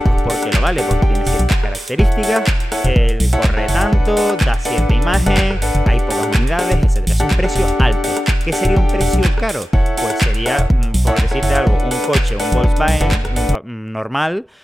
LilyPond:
<<
  \new Staff \with { instrumentName = "Grand piano" } { \time 4/4 \key e \dorian \tempo 4 = 124 <d' g' a' fis''>8 <d' g' a' fis''>16 r8. <d' g' a' fis''>8 <d' g' a' g''>8 <d' g' a' fis''>16 r4 r16 | <e' a' cis'' fis''>8 <e' a' cis'' fis''>8 r8 <e' a' cis'' fis''>16 r4 <e' a' cis'' fis''>16 r16 <e' a' cis'' fis''>16 <e' a' cis'' fis''>8 | <d' a' b' fis''>8 <d' a' b' fis''>16 r8. <d' a' b' fis''>8 <d' a' b' a''>8 r16 <d' a' b' fis''>16 r8 <d' a' b' fis''>8 | <d' g' a' fis''>8 <d' g' a' fis''>8 r8 <d' g' a' fis''>16 r4 <d' g' a' fis''>16 r16 <d' g' a' fis''>16 <d' g' a' fis''>8 |
<d' g' a' fis''>8 <d' g' a' fis''>16 r8. <d' g' a' fis''>8 <d' g' a' g''>8 <d' g' a' fis''>16 r4 r16 | <e' a' cis'' fis''>8 <e' a' cis'' fis''>8 r8 <e' a' cis'' fis''>16 r4 <e' a' cis'' fis''>16 r16 <e' a' cis'' fis''>16 <e' a' cis'' fis''>8 | <d' a' b' fis''>8 <d' a' b' fis''>16 r8. <d' a' b' fis''>8 <d' a' b' a''>8 r16 <d' a' b' fis''>16 r8 <d' a' b' fis''>8 | }
  \new Staff \with { instrumentName = "FM bass" } { \clef bass \time 4/4 \key e \dorian e,,16 r4. d,,16 r8 e,,16 b,,16 r4 | fis,,16 r4. e,,16 r8 b,,16 r16 cis,16 r16 fis,,16 r16 | b,,16 r4. a,,16 r8 b,,16 fis,,8. a,,16 fis,,16 | e,,16 r4. d,,16 r8 a,,16 r16 b,,16 r16 e,,16 r16 |
e,,16 r4. d,,16 r8 e,,16 b,,16 r4 | fis,,16 r4. e,,16 r8 b,,16 r16 cis,16 r16 fis,,16 r16 | b,,16 r4. a,,16 r8 b,,16 fis,,8. a,,16 fis,,16 | }
  \new DrumStaff \with { instrumentName = "Drums" } \drummode { \time 4/4 bd16 hh16 hho16 <hh ss>16 <hc bd>16 hh16 hho16 hh16 bd16 hh16 hho16 hh16 <hc bd>16 ss16 hho16 hh16 | bd16 hh16 hho16 <hh ss>16 <hc bd>16 hh16 <hho ss>16 hh16 bd16 hh16 hho16 hh16 <hc bd>16 ss16 hho16 hh16 | bd16 hh16 hho16 <hh ss>16 <hc bd>16 hh16 hho16 hh16 bd16 hh16 hho16 hh16 <hc bd>16 ss16 hho16 hh16 | bd16 hh16 hho16 <hh ss>16 <hc bd>16 hh16 <hho ss>16 hh16 bd16 hh16 hho16 hh16 <hc bd>16 ss16 hho16 hh16 |
bd16 hh16 hho16 <hh ss>16 <hc bd>16 hh16 hho16 hh16 bd16 hh16 hho16 hh16 <hc bd>16 ss16 hho16 hh16 | bd16 hh16 hho16 <hh ss>16 <hc bd>16 hh16 <hho ss>16 hh16 bd16 hh16 hho16 hh16 <hc bd>16 ss16 hho16 hh16 | bd16 hh16 hho16 <hh ss>16 <hc bd>16 hh16 hho16 hh16 bd16 hh16 hho16 hh16 <hc bd>16 <hh ss>16 hho16 hh16 | }
>>